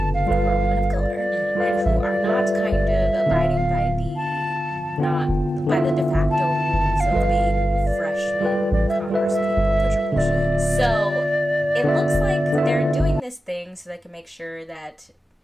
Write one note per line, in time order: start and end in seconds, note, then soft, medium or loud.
0.00 0.25 F#1 medium
0.00 0.31 D3 medium
0.00 0.31 B3 medium
0.00 0.28 F4 medium
0.00 0.29 A4 medium
0.00 0.30 B4 medium
0.14 0.95 F5 medium
0.27 1.06 G1 loud
0.27 1.40 G3 medium
0.27 1.41 F4 medium
0.27 1.41 A4 medium
0.31 1.42 B4 medium
0.31 1.43 F5 medium
0.93 1.01 C#5 medium
0.99 1.15 D5 medium
1.15 1.81 D5 medium
1.55 2.13 G3 medium
1.55 2.13 F4 medium
1.55 2.14 A4 medium
1.55 2.15 B4 medium
1.60 2.15 F5 medium
1.85 1.99 A1 medium
1.85 2.00 E5 medium
2.01 2.66 D5 medium
2.24 3.27 G3 medium
2.24 3.28 F4 medium
2.24 3.29 A4 medium
2.28 3.30 B4 medium
2.28 3.30 E5 medium
2.71 3.09 G1 medium
2.71 2.89 D5 medium
2.88 3.59 E5 medium
3.26 4.06 D1 loud
3.26 4.74 D3 medium
3.26 4.75 B3 medium
3.26 3.37 E4 soft
3.31 4.77 F5 medium
3.36 4.79 F4 medium
3.57 3.92 F5 medium
4.16 4.97 A5 loud
4.98 5.55 D3 medium
4.98 5.56 B3 medium
4.98 5.57 F4 medium
5.03 5.58 G5 medium
5.28 5.42 F1 medium
5.67 6.93 D3 medium
5.67 6.94 B3 medium
5.67 5.75 E4 medium
5.72 6.95 E5 medium
5.77 6.98 F4 medium
6.14 6.28 G1 medium
6.31 7.02 A5 loud
6.73 7.10 F#1 loud
7.00 7.88 F5 medium
7.12 8.26 G3 medium
7.12 8.26 F4 medium
7.12 8.27 A4 medium
7.16 7.91 G1 loud
7.16 8.28 B4 medium
7.16 7.24 D#5 medium
7.24 8.32 F5 medium
7.87 8.71 D5 medium
8.40 8.98 G3 medium
8.40 8.99 F4 medium
8.40 8.99 A4 medium
8.40 9.00 B4 medium
8.46 9.01 G5 medium
8.71 8.85 A1 medium
8.71 8.86 D5 medium
8.89 8.98 E5 medium
9.10 10.13 G3 medium
9.10 10.14 F4 medium
9.10 10.14 A4 medium
9.14 10.15 B4 medium
9.14 10.16 E5 medium
9.32 10.19 E5 loud
9.56 9.94 G1 medium
10.12 10.91 D1 loud
10.12 11.60 D3 medium
10.12 11.61 B3 medium
10.12 11.62 F4 medium
10.17 12.91 D5 medium
10.17 11.63 E5 medium
11.83 12.41 D3 medium
11.83 12.42 B3 medium
11.83 12.43 F4 medium
11.89 12.44 E5 medium
12.13 12.27 F1 medium
12.53 13.20 D3 medium
12.53 13.20 B3 medium
12.53 12.61 E4 medium
12.58 13.20 E5 medium
12.63 13.20 F4 medium
12.99 13.13 G1 medium
13.17 13.20 A5 loud